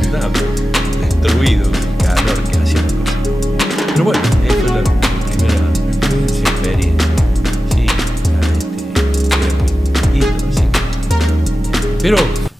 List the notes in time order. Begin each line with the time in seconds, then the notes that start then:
Already playing: D#3 F#3 G#3 C#4
0.03 D#1 F4, closed hi-hat
0.21 open hi-hat
0.35 G#4, snare, closed hi-hat
0.57 D#4, closed hi-hat
0.75 F4, clap, snare, closed hi-hat
0.85 open hi-hat
0.93 closed hi-hat
1.03 kick
1.11 D#2, closed hi-hat
1.28 snare, closed hi-hat
1.46 D#1 D#4, kick, closed hi-hat
1.64 D#4, open hi-hat
1.74 snare
1.82 closed hi-hat
2.00 kick, closed hi-hat
2.03 closed hi-hat
2.06 closed hi-hat
2.10 closed hi-hat
2.12 closed hi-hat
2.15 clap, closed hi-hat
2.18 closed hi-hat
2.28 snare
2.36 closed hi-hat
2.46 open hi-hat
2.53 D#2, closed hi-hat
2.71 D#4, closed hi-hat
2.76 snare
2.89 D#1 F4, closed hi-hat
3.07 clap, open hi-hat
3.25 G#4, closed hi-hat
3.43 D#4, closed hi-hat
3.60 F4, clap, closed hi-hat, high tom
3.71 snare, open hi-hat
3.76 snare
3.78 snare, closed hi-hat
3.82 snare
3.88 snare
3.96 A#3, closed hi-hat, mid tom
4.14 snare, closed hi-hat
4.24 snare, mid tom
4.32 D#1 D#4, kick, closed hi-hat
4.50 D#4 G#4, snare, open hi-hat
4.60 F#4
4.68 closed hi-hat
4.85 kick, closed hi-hat
5.03 clap, snare, closed hi-hat
5.21 closed hi-hat
5.27 closed hi-hat
5.31 closed hi-hat, open hi-hat
5.39 D#2, closed hi-hat
5.49 snare
5.57 D#4, closed hi-hat
5.75 D#1 D#4, closed hi-hat
5.93 open hi-hat
6.03 snare
6.11 G#4, closed hi-hat
6.28 D#4, closed hi-hat
6.46 F4, clap, snare, closed hi-hat
6.56 open hi-hat
6.64 closed hi-hat
6.74 kick
6.82 D#2, closed hi-hat
7.00 snare, closed hi-hat
7.18 D#1 D#4, kick, closed hi-hat
7.35 D#4, open hi-hat
7.46 snare
7.53 closed hi-hat
7.71 kick, closed hi-hat
7.89 clap, closed hi-hat
7.99 snare
8.07 closed hi-hat
8.17 open hi-hat
8.25 D#2, closed hi-hat
8.43 D#4, snare, closed hi-hat
8.49 closed hi-hat
8.55 closed hi-hat
8.60 D#4, closed hi-hat
8.78 open hi-hat
8.96 C#2 G#4, snare, closed hi-hat
9.14 D#4, closed hi-hat
9.17 closed hi-hat
9.20 closed hi-hat
9.24 closed hi-hat
9.26 closed hi-hat
9.30 F4, clap, closed hi-hat
9.32 closed hi-hat
9.42 snare, open hi-hat
9.50 closed hi-hat
9.60 kick
9.68 closed hi-hat
9.86 closed hi-hat
9.96 snare
10.03 D#1 D#4, kick, closed hi-hat
10.21 D#4 G#4, snare, open hi-hat
10.39 closed hi-hat
10.57 kick, closed hi-hat
10.75 clap, snare, closed hi-hat
10.93 closed hi-hat
11.03 open hi-hat
11.10 D#2 A#4, closed hi-hat
11.21 A#4, snare
11.28 D#4, closed hi-hat
11.46 D#1 D#4, closed hi-hat
11.64 open hi-hat
11.74 snare
11.82 G#4, closed hi-hat
12.00 D#4, closed hi-hat
12.18 F4, clap, snare, closed hi-hat
12.36 closed hi-hat